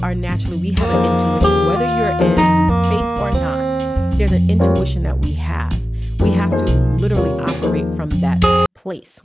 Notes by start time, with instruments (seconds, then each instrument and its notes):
Already playing: upright bass A#1
0.29 upright bass G#1, open hi-hat
0.45 upright bass F2, open hi-hat
0.77 tenor saxophone A#3, kick, ride
0.93 grand piano F3 A#3 D#4 G#4 C5
1.24 open hi-hat
1.40 upright bass D#2, grand piano F3 A#3 D#4 G#4 C5, tenor saxophone G4, open hi-hat
1.76 tenor saxophone F4
1.88 closed hi-hat
2.20 grand piano F3 A#3 D#4 G#4 C5
2.36 upright bass F2, tenor saxophone D#4, snare, open hi-hat
2.68 tenor saxophone A#3, kick
2.83 closed hi-hat
3.00 upright bass D#2
3.16 upright bass C2, open hi-hat
3.32 upright bass D#2, tenor saxophone C4, open hi-hat
3.80 closed hi-hat
3.96 upright bass F2
4.11 upright bass C2, open hi-hat
4.27 upright bass F2, open hi-hat
4.59 grand piano G3 C4 F4 A#4 C#5
4.75 upright bass C2, closed hi-hat
5.23 upright bass D#2, open hi-hat
5.71 upright bass A1, closed hi-hat
6.02 open hi-hat
6.19 upright bass F2, grand piano E3 A3 D4 G4 B4, open hi-hat
6.51 grand piano F3 A#3 D#4 G#4 C5
6.67 upright bass B1, closed hi-hat
6.98 open hi-hat
7.15 upright bass D#2, grand piano C3 G3 F4 A#4 C#5, open hi-hat
7.47 snare
7.62 grand piano F3 A#3 D#4 G#4 C5, closed hi-hat
8.10 upright bass F2, open hi-hat
8.42 tenor saxophone C4 G#4, kick, ride